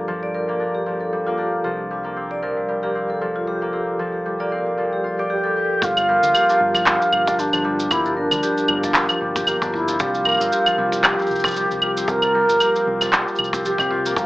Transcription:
Already playing: G1 G3 A#3 D4 F4 G4 A4 A#4 D5
0.08 F3
0.23 D5
0.34 G3 A#4
0.48 G3 A#3
0.60 D4
0.75 G4
0.86 F3
1.01 A4
1.13 G3
1.27 A#3 F4
1.38 D4 G4
1.64 C2 F3 G4
1.91 G3
2.04 A#3
2.16 C4
2.31 D5
2.42 F3 A#4
2.57 G3
2.68 G3
2.83 A#3 G4
2.95 C4
3.10 A4
3.21 F3
3.36 F4
3.47 G3 G4
3.62 A#3
3.73 C4 G4
3.99 F3
4.26 G3
4.40 A#3 D5
4.52 C4 A#4
4.67 G3
4.78 F3
4.93 G4
5.04 F4
5.19 G4 D5
5.30 G4
5.44 G3 A4
5.56 G4 A#4
5.82 G1 F4 G4, kick, shaker
5.97 F3, claves, shaker
6.08 G3 A#4
6.23 D2, shaker
6.34 A#3 G4, claves, shaker
6.49 D4, shaker
6.59 G1 F4
6.75 F3, kick, claves, shaker
6.86 G3 F4, clap, shaker
7.02 shaker
7.12 G1 A#3, claves
7.26 D4 G4, kick, shaker
7.39 D4 G4, shaker
7.53 G1 F3, claves, shaker
7.64 G3 F4
7.80 shaker
7.90 G1 A#3 E4 G4, kick, claves, shaker
8.05 D4, shaker
8.17 D4 A#4
8.31 D2 F3, claves, shaker
8.43 G3 G4, shaker
8.58 shaker
8.68 G1 A#3 F4, claves
8.83 D4, kick, shaker
8.94 clap, shaker
9.09 F3, claves, shaker
9.21 G1 G3
9.36 G4, kick, shaker
9.47 A#3 G4, claves, shaker
9.61 G1 D4, kick, shaker
9.73 E4 F4, kick
9.88 F3, shaker
9.99 C2 G3 F4 G4, kick, shaker
10.14 shaker
10.25 A#3 A#4, claves
10.29 claves
10.31 claves
10.34 claves
10.37 G1 C4, claves, shaker
10.52 G4, shaker
10.66 F3, claves, shaker
10.77 C2 G3 F4
10.92 kick, shaker
11.04 A#3 G4, clap, claves, shaker
11.19 C4, shaker
11.21 shaker
11.27 C2, shaker
11.30 shaker
11.35 shaker
11.39 shaker
11.44 F3 G4, kick, claves, shaker
11.48 shaker
11.51 shaker
11.54 shaker
11.56 G3 G4, shaker
11.71 C2, shaker
11.82 A#3 F4, claves
11.97 C4, shaker
12.08 C2 G4 A#4, kick, shaker
12.22 F3, claves, shaker
12.34 G3 A#4
12.49 G1, shaker
12.60 A#3 G4, claves, shaker
12.76 C4, shaker
12.87 C2 F4
13.01 F3, kick, claves, shaker
13.13 G3, clap, shaker
13.28 shaker
13.35 C2, claves, shaker
13.44 shaker
13.53 C4 G4, kick, shaker
13.65 F3 G4, shaker
13.78 C2 C4, kick, claves, shaker
13.91 F4, kick
14.06 A#3, shaker
14.16 G1 A#3 F4 G4, kick, shaker

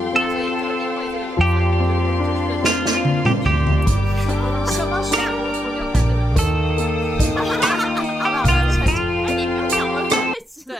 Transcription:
Already playing: F2 F3 C4 F4 G4 A4 F5 G5 C6
0.13 C4 A4
0.97 C2
1.37 F2 F3 A#3 D5 C6
1.41 G4
1.80 C4
2.20 D4
2.62 C4 F4, snare
2.86 snare
3.05 high tom
3.25 G4, mid tom
3.45 D2 G4, mid tom
3.67 floor tom
3.86 G1 G3 G5 D6, kick, closed hi-hat
4.28 D4, closed hi-hat
4.70 G3, closed hi-hat
5.11 D4 A#4, cross-stick, closed hi-hat
5.54 closed hi-hat
5.94 A#1, kick, closed hi-hat
6.36 D#2 D#3 A4 F5 G5 D#6, kick, closed hi-hat
6.78 A#3, closed hi-hat
7.20 D#4, kick, closed hi-hat
7.62 A#3 F4, cross-stick, closed hi-hat
8.04 D#4, closed hi-hat
8.25 G4
8.44 C2, kick, closed hi-hat
8.49 F4
8.86 F1 F3 F4 A4 F5 G5 C6, kick, closed hi-hat
9.28 C4, closed hi-hat
9.69 F3 G4, closed hi-hat
10.10 C4 A4, cross-stick, closed hi-hat

